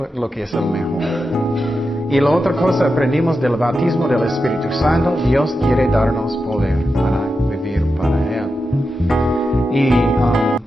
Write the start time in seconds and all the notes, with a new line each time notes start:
0.53 E3 B3 D#4 F#4 G#4
1.32 A2 B3 C#4 E4 G#4
2.14 D#4 B4
2.30 E4 C#5
2.57 G#4 E5
2.66 B2 C#4 D#4 F#4 A4
3.73 C#3 B3 D#4 E4 G#4
4.02 E4 C#5
4.18 G#4 E5
4.28 F#5
4.44 G#4 E5
4.71 E4 C#5
4.81 E1 B3 D#4 F#4 G#4
5.25 B1
5.61 A1 B3 C#4 E4 G#4
5.88 G#1
6.58 A1
6.69 C#2
6.86 C2
6.95 B1 C#4 D#4 F#4 A4
7.39 B1
7.76 D#2
8.02 C#2 B3 D#4 E4 G#4
8.73 C#3
9.00 F2
9.09 E1 B3 D#4 F#4 G#4
9.53 B1
9.90 A1 B3 C#4 E4 G#4
10.17 G#1
10.33 B3 C#4 E4 G#4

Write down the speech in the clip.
lo que es el mejor. Y la otra cosa aprendimos del bautismo del Espíritu Santo, Dios quiere darnos poder para vivir para Él. Y um,